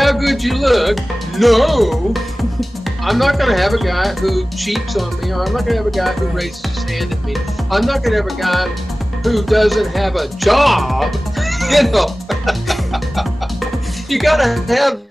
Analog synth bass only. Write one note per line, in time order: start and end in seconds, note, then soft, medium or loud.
0.15 0.22 A#1 medium
0.27 0.34 A#1 medium
0.39 0.46 A#1 medium
0.63 0.70 C#2 loud
0.86 0.93 A#1 loud
1.57 1.64 A#1 loud
1.68 1.76 C#2 medium
1.81 1.88 C2 medium
2.04 2.11 A#1 medium
2.16 2.23 A#1 medium
2.28 2.35 A#1 medium
2.52 2.58 A#1 loud
3.10 3.24 A#2 medium
3.23 3.29 A#1 loud
3.46 3.53 A#1 loud
3.57 3.65 C#2 medium
3.70 3.77 C2 medium
3.93 4.00 A#1 medium
4.05 4.12 A#1 medium
4.17 4.24 A#1 medium
4.41 4.47 A#1 loud
4.99 5.13 A#2 loud
5.12 5.18 A#1 loud
5.35 5.42 A#1 loud
5.46 5.54 C#2 medium
5.59 5.66 C2 medium
5.82 5.89 A#1 medium
5.94 6.01 A#1 medium
6.06 6.13 A#1 medium
6.30 6.36 A#1 loud
6.88 7.02 A#2 loud
7.01 7.07 A#1 loud
7.24 7.31 A#1 loud
7.35 7.43 C#2 medium
7.48 7.55 C2 medium
7.71 7.78 A#1 medium
7.83 7.90 A#1 medium
7.95 8.02 A#1 medium
8.19 8.25 A#1 loud
8.66 8.79 A#1 medium
8.77 8.85 C#2 medium
8.89 8.96 G#1 medium
9.13 9.20 A#1 loud
9.24 9.32 C#2 medium
9.37 9.44 C2 medium
9.60 9.67 A#1 medium
9.72 9.79 A#1 medium
9.84 9.91 A#1 medium
10.08 10.14 A#1 loud
10.66 10.80 A#2 medium
10.78 10.85 A#1 loud
11.02 11.09 A#1 loud
11.13 11.21 C#2 medium
11.26 11.33 C2 medium
11.49 11.56 A#1 medium
11.61 11.68 A#1 medium
11.73 11.80 A#1 medium
11.97 12.03 A#1 loud
12.55 12.69 A#2 medium
12.67 12.74 A#1 loud
12.91 12.98 A#1 loud
13.02 13.10 C#2 medium
13.15 13.21 C2 medium
13.38 13.45 A#1 medium
13.49 13.57 A#1 medium
13.62 13.69 A#1 medium
13.86 13.92 A#1 loud
14.44 14.58 A#2 loud
14.56 14.63 A#1 loud